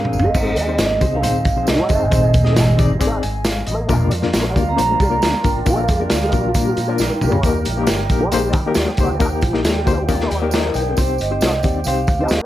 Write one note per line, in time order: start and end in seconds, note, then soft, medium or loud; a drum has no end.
0.00 0.10 G#2 medium
0.00 0.32 C4 medium
0.00 0.19 D4 medium
0.00 0.34 D4 medium
0.00 0.19 G#4 medium
0.00 0.31 G#4 medium
0.00 0.32 G#4 medium
0.00 0.20 A#4 loud
0.00 0.17 F5 loud
0.00 0.34 F5 medium
0.00 muted conga soft
0.00 high conga medium
0.05 mid tom medium
0.12 0.32 G1 loud
0.12 tambourine medium
0.12 low conga medium
0.18 0.25 F5 medium
0.18 floor tom medium
0.26 0.79 D#5 medium
0.34 0.54 G#1 loud
0.34 0.56 C4 medium
0.34 3.86 C4 medium
0.34 0.57 D#4 medium
0.34 3.64 D#4 medium
0.34 3.85 G#4 medium
0.34 0.57 G#4 medium
0.34 0.57 C5 medium
0.34 1.85 D#5 medium
0.34 kick loud
0.34 crash medium
0.34 tambourine medium
0.46 muted conga soft
0.56 0.76 D#2 loud
0.56 closed hi-hat medium
0.56 tambourine medium
0.56 high conga medium
0.68 0.89 C4 medium
0.68 0.90 D#4 medium
0.68 0.90 G#4 medium
0.68 0.90 C5 medium
0.78 0.99 G#1 loud
0.78 1.11 D#5 medium
0.78 snare loud
0.78 closed hi-hat loud
0.78 tambourine loud
0.78 high conga medium
0.90 high conga medium
1.01 1.30 C2 loud
1.01 1.15 C4 medium
1.01 1.16 D#4 medium
1.01 1.16 G#4 medium
1.01 1.16 C5 medium
1.01 kick medium
1.01 closed hi-hat medium
1.01 tambourine medium
1.11 1.23 F5 loud
1.11 low conga medium
1.22 1.44 C4 medium
1.22 1.44 D#4 medium
1.22 1.44 G#4 medium
1.22 1.45 C5 loud
1.22 1.65 F5 loud
1.22 closed hi-hat medium
1.22 tambourine loud
1.22 high conga medium
1.22 low conga medium
1.45 1.55 G#1 medium
1.45 kick loud
1.45 closed hi-hat medium
1.45 tambourine medium
1.45 high conga medium
1.57 1.67 A#1 medium
1.57 1.78 C4 medium
1.57 1.78 D#4 medium
1.57 1.78 G#4 medium
1.57 1.78 C5 medium
1.67 1.78 C2 medium
1.67 1.90 D#5 medium
1.67 snare loud
1.67 closed hi-hat medium
1.67 tambourine loud
1.79 high conga medium
1.89 2.00 F#1 medium
1.89 2.04 C4 medium
1.89 2.04 D#4 medium
1.89 2.04 G#4 medium
1.89 2.05 C5 medium
1.89 2.75 D#5 loud
1.89 kick loud
1.89 closed hi-hat medium
1.89 tambourine medium
1.89 low conga medium
2.02 2.11 G1 medium
2.10 2.32 G#1 loud
2.10 2.33 C4 medium
2.10 2.33 D#4 medium
2.10 2.33 G#4 medium
2.10 2.33 C5 medium
2.10 3.87 D#5 medium
2.10 kick loud
2.10 closed hi-hat medium
2.10 tambourine medium
2.10 muted conga soft
2.24 muted conga soft
2.33 2.54 D#2 loud
2.33 kick loud
2.33 closed hi-hat loud
2.33 tambourine medium
2.33 high conga medium
2.43 2.66 C4 medium
2.43 2.66 D#4 medium
2.43 2.66 G#4 medium
2.43 2.66 D#5 loud
2.43 snare soft
2.56 2.76 G#1 loud
2.56 snare loud
2.56 closed hi-hat loud
2.56 tambourine loud
2.56 muted conga soft
2.56 high conga medium
2.68 muted conga soft
2.68 high conga medium
2.77 2.98 G1 loud
2.77 2.92 C4 medium
2.77 2.93 D#4 medium
2.77 2.93 G#4 medium
2.77 2.93 D5 loud
2.77 kick medium
2.77 closed hi-hat medium
2.77 tambourine medium
2.90 low conga medium
3.00 3.20 G#1 medium
3.00 3.22 C4 loud
3.00 3.22 D#4 medium
3.00 3.22 G#4 loud
3.00 3.22 D5 loud
3.00 kick medium
3.00 closed hi-hat loud
3.00 tambourine loud
3.00 muted conga soft
3.00 high conga medium
3.00 low conga medium
3.12 muted conga soft
3.23 3.62 G#1 medium
3.23 3.44 G#5 medium
3.23 closed hi-hat medium
3.23 tambourine medium
3.23 high conga medium
3.44 3.66 F5 medium
3.44 snare loud
3.44 closed hi-hat medium
3.44 tambourine loud
3.57 muted conga soft
3.57 high conga medium
3.67 3.86 A1 medium
3.67 4.09 D#5 medium
3.67 closed hi-hat medium
3.67 tambourine medium
3.67 low conga medium
3.89 4.09 A#1 loud
3.89 4.10 A#3 loud
3.89 4.11 D4 loud
3.89 7.40 D4 medium
3.89 7.40 F4 medium
3.89 4.11 F4 loud
3.89 8.97 A#4 medium
3.89 4.11 A#4 loud
3.89 5.65 F5 medium
3.89 kick loud
3.89 closed hi-hat medium
3.89 tambourine medium
3.89 muted conga soft
4.01 muted conga soft
4.11 4.30 F2 loud
4.11 closed hi-hat medium
4.11 tambourine medium
4.11 high conga medium
4.22 4.44 A#3 medium
4.22 4.44 D4 medium
4.22 4.44 F4 medium
4.22 4.44 A#4 medium
4.22 snare soft
4.33 4.53 A#1 loud
4.33 snare loud
4.33 closed hi-hat loud
4.33 tambourine loud
4.33 high conga medium
4.45 high conga medium
4.56 4.75 D2 loud
4.56 4.70 A#3 medium
4.56 4.70 D4 medium
4.56 4.71 F4 medium
4.56 4.71 A#4 medium
4.56 4.62 F5 medium
4.56 kick medium
4.56 closed hi-hat medium
4.56 tambourine medium
4.66 4.79 A#5 loud
4.66 low conga medium
4.77 4.97 A#1 loud
4.77 4.99 A#3 medium
4.77 4.99 D4 medium
4.77 4.99 F4 medium
4.77 4.99 C5 medium
4.77 5.48 A#5 loud
4.77 closed hi-hat loud
4.77 tambourine loud
4.77 high conga medium
4.77 low conga medium
4.88 muted conga soft
5.00 5.19 C2 loud
5.00 kick loud
5.00 closed hi-hat medium
5.00 tambourine medium
5.00 high conga medium
5.10 5.32 A#3 medium
5.10 5.32 D4 medium
5.10 5.32 F4 medium
5.10 5.33 A#4 medium
5.22 5.32 D2 medium
5.22 snare loud
5.22 closed hi-hat loud
5.22 tambourine medium
5.34 muted conga soft
5.34 high conga medium
5.43 5.54 G#1 medium
5.43 5.58 A#3 medium
5.43 5.58 D4 medium
5.43 5.59 F4 medium
5.43 5.59 A#4 medium
5.43 5.59 G5 loud
5.43 kick loud
5.43 closed hi-hat medium
5.43 tambourine medium
5.43 low conga medium
5.57 5.66 A1 medium
5.63 5.86 A#1 loud
5.63 5.87 A#3 medium
5.63 5.87 D4 medium
5.63 5.88 F4 medium
5.63 5.88 A#4 loud
5.63 5.68 G5 medium
5.63 12.41 G5 medium
5.63 kick loud
5.63 closed hi-hat medium
5.63 tambourine loud
5.68 6.01 F5 loud
5.88 6.08 F2 medium
5.88 kick loud
5.88 closed hi-hat loud
5.88 tambourine medium
5.88 high conga medium
6.00 6.21 A#3 medium
6.00 6.22 D4 medium
6.00 6.22 F4 medium
6.00 6.22 A#4 medium
6.00 6.12 D5 medium
6.10 6.31 D2 loud
6.10 6.97 F5 loud
6.10 snare loud
6.10 closed hi-hat loud
6.10 tambourine loud
6.10 muted conga soft
6.10 high conga medium
6.21 muted conga soft
6.21 high conga medium
6.32 6.52 A#1 loud
6.32 6.47 A#3 medium
6.32 6.47 D4 medium
6.32 6.48 F4 medium
6.32 6.48 A#4 medium
6.32 kick medium
6.32 closed hi-hat medium
6.32 tambourine medium
6.44 low conga medium
6.54 6.74 A#2 loud
6.54 6.76 A#3 medium
6.54 6.77 D4 medium
6.54 6.77 F4 medium
6.54 6.77 A#4 loud
6.54 kick medium
6.54 closed hi-hat loud
6.54 tambourine loud
6.54 muted conga soft
6.54 high conga medium
6.54 low conga medium
6.66 muted conga soft
6.77 6.97 A#2 medium
6.77 closed hi-hat medium
6.77 tambourine medium
6.77 high conga medium
6.88 7.10 A#3 medium
6.88 7.10 D4 medium
6.88 7.10 F4 medium
6.88 7.10 A#4 loud
6.98 7.09 A#1 medium
6.98 snare medium
6.98 tambourine loud
7.11 high conga medium
7.21 7.32 C2 medium
7.21 7.36 A#3 loud
7.21 7.36 D4 medium
7.21 7.37 F4 medium
7.21 7.37 G4 loud
7.21 mid tom medium
7.21 tambourine medium
7.21 low conga medium
7.32 7.43 D2 medium
7.32 floor tom loud
7.43 7.63 D#2 loud
7.43 7.65 A#3 loud
7.43 7.66 D#4 medium
7.43 7.66 G4 medium
7.43 12.41 G4 medium
7.43 7.66 A#4 loud
7.43 kick medium
7.43 closed hi-hat medium
7.43 tambourine medium
7.43 muted conga soft
7.55 muted conga soft
7.65 7.86 A#1 loud
7.65 closed hi-hat loud
7.65 tambourine medium
7.65 high conga medium
7.77 7.98 A#3 loud
7.77 7.99 D#4 medium
7.77 7.99 G4 medium
7.77 7.99 A#4 loud
7.87 8.08 G1 loud
7.87 snare loud
7.87 closed hi-hat loud
7.87 tambourine loud
7.87 high conga medium
7.98 muted conga soft
7.98 high conga medium
8.09 8.29 A#1 loud
8.09 8.24 A#3 loud
8.09 8.25 D#4 medium
8.09 8.25 G4 medium
8.09 8.25 A#4 loud
8.09 kick medium
8.09 closed hi-hat medium
8.09 tambourine medium
8.21 low conga medium
8.32 8.52 A#1 medium
8.32 8.54 A#3 loud
8.32 8.54 D#4 medium
8.32 8.54 G4 loud
8.32 8.54 C5 loud
8.32 closed hi-hat loud
8.32 tambourine loud
8.32 high conga medium
8.32 low conga medium
8.53 8.73 D#3 medium
8.53 kick loud
8.53 closed hi-hat medium
8.53 tambourine medium
8.53 high conga medium
8.66 8.87 A#3 medium
8.66 8.87 D#4 medium
8.66 8.88 G4 medium
8.66 8.88 A#4 loud
8.74 8.86 D#2 loud
8.74 snare loud
8.74 closed hi-hat loud
8.74 tambourine loud
8.87 muted conga soft
8.87 high conga medium
8.97 9.08 C#2 medium
8.97 9.13 A#3 medium
8.97 9.13 D#4 medium
8.97 9.14 G4 medium
8.97 9.14 C5 loud
8.97 kick loud
8.97 closed hi-hat medium
8.97 tambourine medium
8.97 low conga medium
9.09 9.19 D2 medium
9.19 9.40 D#2 loud
9.19 9.42 A#3 loud
9.19 9.42 D#4 loud
9.19 9.42 G4 medium
9.19 9.42 A#4 loud
9.19 12.41 C5 medium
9.19 kick loud
9.19 closed hi-hat medium
9.19 tambourine medium
9.32 muted conga soft
9.41 9.62 A#1 medium
9.41 kick loud
9.41 closed hi-hat loud
9.41 tambourine medium
9.41 high conga medium
9.53 9.75 A#3 medium
9.53 9.75 D#4 medium
9.53 9.75 G4 medium
9.53 9.75 A#4 loud
9.53 snare soft
9.65 9.84 D#2 loud
9.65 snare loud
9.65 closed hi-hat loud
9.65 tambourine loud
9.65 muted conga soft
9.65 high conga medium
9.75 muted conga soft
9.75 high conga medium
9.86 10.06 D2 loud
9.86 10.01 A#3 medium
9.86 10.01 D#4 medium
9.86 10.01 G4 medium
9.86 10.01 C5 loud
9.86 kick medium
9.86 closed hi-hat medium
9.86 tambourine medium
9.98 low conga medium
10.08 10.28 D#2 medium
10.08 10.30 A#3 loud
10.08 10.30 D#4 medium
10.08 10.30 F4 medium
10.08 10.30 G4 loud
10.08 10.31 A#4 loud
10.08 kick medium
10.08 closed hi-hat loud
10.08 tambourine loud
10.08 high conga medium
10.08 low conga medium
10.20 snare soft
10.31 10.70 D#2 medium
10.31 10.53 A#3 medium
10.31 10.53 G4 medium
10.31 closed hi-hat medium
10.31 tambourine medium
10.31 high conga medium
10.42 10.63 A#3 loud
10.42 10.64 D#4 medium
10.42 10.64 G4 medium
10.42 10.64 A#4 loud
10.51 10.96 D4 medium
10.51 10.95 A#4 medium
10.51 10.75 D#5 medium
10.51 snare loud
10.51 closed hi-hat medium
10.51 tambourine loud
10.65 high conga medium
10.74 10.95 B1 loud
10.74 11.18 G5 medium
10.74 closed hi-hat medium
10.74 tambourine medium
10.74 low conga medium
10.97 11.17 C2 loud
10.97 11.19 C4 medium
10.97 11.19 D#4 medium
10.97 11.19 G4 medium
10.97 11.19 C5 loud
10.97 11.09 C5 loud
10.97 kick medium
10.97 closed hi-hat medium
10.97 tambourine loud
10.97 muted conga soft
11.18 11.39 G1 medium
11.18 11.66 D#5 medium
11.18 closed hi-hat medium
11.18 tambourine medium
11.18 high conga medium
11.31 11.52 C4 medium
11.31 11.52 D#4 medium
11.31 11.52 G4 medium
11.31 11.53 C5 medium
11.41 11.61 C2 medium
11.41 snare loud
11.41 closed hi-hat loud
11.41 tambourine loud
11.41 high conga medium
11.52 high conga medium
11.63 11.83 D#2 loud
11.63 11.78 C4 medium
11.63 11.78 D#4 medium
11.63 11.79 G4 medium
11.63 11.79 D5 medium
11.63 11.87 G5 loud
11.63 kick loud
11.63 closed hi-hat medium
11.63 tambourine medium
11.74 low conga medium
11.84 12.05 C2 loud
11.84 12.08 C4 medium
11.84 12.08 D#4 medium
11.84 12.08 G4 medium
11.84 12.08 C5 loud
11.84 12.20 F5 loud
11.84 closed hi-hat loud
11.84 tambourine loud
11.84 high conga medium
11.84 low conga medium
12.07 12.27 D2 medium
12.07 kick loud
12.07 closed hi-hat medium
12.07 tambourine medium
12.07 high conga medium
12.19 12.41 C4 medium
12.19 12.41 D#4 medium
12.19 12.41 G4 medium
12.19 12.41 C5 medium
12.19 12.32 D#5 loud
12.28 12.40 D#2 medium
12.28 12.41 F5 loud
12.28 snare loud
12.28 closed hi-hat medium
12.28 tambourine medium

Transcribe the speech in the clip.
laysa biamaaniyikum walaa amaaniyi ahli kitaab man yacmal suuan yujza bihi walaa yajid lahu min duuni illahi waliya walaa nasiira waman yacmal min asaalixaati min dakarin aw unta waa ka markaa laga dambeysa saas yani